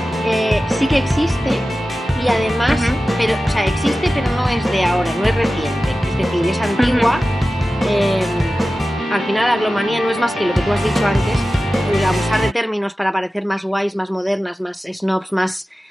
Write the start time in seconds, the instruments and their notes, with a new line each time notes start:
Already playing: overdriven electric guitar G3 C4 E4 A4, clean electric guitar C5
0.11 picked electric bass E2, overdriven electric guitar G3 C4 E4 A4, snare, closed hi-hat
0.31 overdriven electric guitar A2 E3 G3 C4 E4 A4, clean electric guitar G4, closed hi-hat
0.51 picked electric bass A1, overdriven electric guitar G3 C4 E4 A4, clean electric guitar D4 A#4, kick, closed hi-hat
0.70 overdriven electric guitar G3 C4 E4 A4, snare, closed hi-hat
0.90 picked electric bass G1, overdriven electric guitar G3 C4 E4 A4, clean electric guitar A#3 G4, kick, closed hi-hat
1.10 picked electric bass F1, overdriven electric guitar F3 C4 E4 A4, clean electric guitar A3 F4, kick, closed hi-hat
1.29 clean electric guitar A#3 G4, overdriven electric guitar C4 E4 A4, kick, closed hi-hat
1.40 picked electric bass C2
1.49 picked electric bass C2, overdriven electric guitar F3 C4 E4 A4, snare, closed hi-hat
1.69 picked electric bass A1, overdriven electric guitar C4 E4 A4, closed hi-hat
1.89 overdriven electric guitar F3 C4 E4 A4, clean electric guitar G4, closed hi-hat
2.08 picked electric bass F1, overdriven electric guitar C4 E4 A4, clean electric guitar D4 A#4, kick, closed hi-hat
2.28 overdriven electric guitar F3 C4 E4 A4, snare, closed hi-hat
2.47 picked electric bass D#2, overdriven electric guitar A#3 D4 G4, closed hi-hat
2.68 picked electric bass D#2, overdriven electric guitar D#3 G3 A#3 D4 G4, kick, closed hi-hat
2.87 overdriven electric guitar A#3 D4 G4, clean electric guitar C4 A4, kick, closed hi-hat
2.98 picked electric bass C2
3.07 picked electric bass A#1, overdriven electric guitar G3 A#3 D4 G4, snare, closed hi-hat
3.27 picked electric bass D2, overdriven electric guitar A#3 D4 G4, clean electric guitar A#4, snare, closed hi-hat
3.47 overdriven electric guitar D#3 G3 A#3 D4 G4, clean electric guitar A4, kick, closed hi-hat
3.66 picked electric bass D#2, overdriven electric guitar A#3 D4 G4, kick, closed hi-hat
3.86 overdriven electric guitar G3 A#3 D4 G4, clean electric guitar A4, snare, closed hi-hat
4.05 picked electric bass F1, overdriven electric guitar A#3 D4 G4, kick, closed hi-hat
4.25 picked electric bass G1, overdriven electric guitar G2 D3 F3 A#3 D4 G4, clean electric guitar F4, kick, closed hi-hat
4.44 overdriven electric guitar F3 A#3 D4 G4, kick, closed hi-hat
4.56 picked electric bass D2
4.64 picked electric bass D2, overdriven electric guitar F3 A#3 D4 G4, clean electric guitar A#4, snare, closed hi-hat
4.85 picked electric bass A#1, overdriven electric guitar F3 A#3 D4 G4, clean electric guitar C4 A4, snare, closed hi-hat
5.04 overdriven electric guitar G2 D3 F3 A#3 D4 G4, closed hi-hat
5.24 picked electric bass G1, overdriven electric guitar F3 A#3 D4 G4, clean electric guitar A#4, kick, closed hi-hat
5.44 overdriven electric guitar F3 A#3 D4 G4, clean electric guitar A4, snare, closed hi-hat
5.64 picked electric bass G1, overdriven electric guitar F3 A#3 D4 G4, closed hi-hat
5.83 picked electric bass A1, overdriven electric guitar A2 E3 G3 C4 E4 A4, clean electric guitar G4, kick, closed hi-hat
6.03 overdriven electric guitar G3 C4 E4 A4, kick, closed hi-hat
6.13 picked electric bass C2
6.22 picked electric bass E2, overdriven electric guitar G3 C4 E4 A4, clean electric guitar C5, snare, closed hi-hat
6.42 picked electric bass E2, overdriven electric guitar G3 C4 E4 A4, closed hi-hat
6.62 overdriven electric guitar A2 E3 G3 C4 E4 A4, clean electric guitar G4, closed hi-hat
6.82 picked electric bass A1, overdriven electric guitar G3 C4 E4 A4, clean electric guitar D4 A#4, kick, closed hi-hat
7.00 overdriven electric guitar G3 C4 E4 A4, snare, closed hi-hat
7.21 picked electric bass G1, overdriven electric guitar G3 C4 E4 A4, clean electric guitar A#3 G4, kick, closed hi-hat
7.40 picked electric bass F1, overdriven electric guitar F3 C4 E4 A4, clean electric guitar A3, kick, closed hi-hat
7.60 clean electric guitar A3 F4, overdriven electric guitar C4 E4 A4, kick, closed hi-hat
7.70 picked electric bass C2
7.80 picked electric bass C2, overdriven electric guitar F3 C4 E4 A4, snare, closed hi-hat
7.99 picked electric bass A1, clean electric guitar A#3 G4, overdriven electric guitar C4 E4 A4, closed hi-hat
8.20 overdriven electric guitar F3 C4 E4 A4, clean electric guitar A3 F4, closed hi-hat
8.39 picked electric bass F1, overdriven electric guitar C4 E4 A4, clean electric guitar D4 A#4, kick, closed hi-hat
8.58 overdriven electric guitar F3 C4 E4 A4, snare, closed hi-hat
8.79 picked electric bass D#2, overdriven electric guitar A#3 D4 G4, closed hi-hat
8.97 overdriven electric guitar D#3 G3 A#3 D4 G4
9.17 overdriven electric guitar A#3 D4 G4, clean electric guitar C4 A4
9.38 overdriven electric guitar G3 A#3 D4 G4
9.57 clean electric guitar A3 F4, overdriven electric guitar A#3 D4 G4
9.77 overdriven electric guitar D#3 G3 A#3 D4 G4
9.96 overdriven electric guitar A#3 D4 G4
10.16 overdriven electric guitar G3 A#3 D4 G4, clean electric guitar A4
10.36 overdriven electric guitar A#3 D4 G4, clean electric guitar A#4
10.56 picked electric bass G1, overdriven electric guitar G2 D3 F3 A#3 D4 G4, clean electric guitar F4, kick, crash, tambourine
10.75 overdriven electric guitar F3 A#3 D4 G4, hi-hat pedal, open hi-hat, tambourine
10.86 picked electric bass D2
10.95 picked electric bass D2, overdriven electric guitar G2 D3 F3 A#3 D4 G4, clean electric guitar A#4, snare, hi-hat pedal, open hi-hat, tambourine
11.14 picked electric bass A#1, overdriven electric guitar F3 A#3 D4 G4, clean electric guitar C4 A4, kick, hi-hat pedal, open hi-hat
11.33 overdriven electric guitar F3 A#3 D4 G4, kick, hi-hat pedal, open hi-hat, tambourine
11.52 picked electric bass G1, overdriven electric guitar F3 A#3 D4 G4, clean electric guitar A#4, kick, hi-hat pedal, open hi-hat, tambourine
11.72 overdriven electric guitar G2 D3 F3 A#3 D4 G4, clean electric guitar A4, snare, hi-hat pedal, open hi-hat, tambourine
11.92 picked electric bass G1, overdriven electric guitar F3 A#3 D4 G4, hi-hat pedal, open hi-hat, tambourine
12.11 picked electric bass A1, overdriven electric guitar A2 E3 G3 C4 E4 A4, clean electric guitar G4, hi-hat pedal, open hi-hat, tambourine
12.31 overdriven electric guitar G3 C4 E4 A4, hi-hat pedal, open hi-hat, tambourine
12.42 picked electric bass C2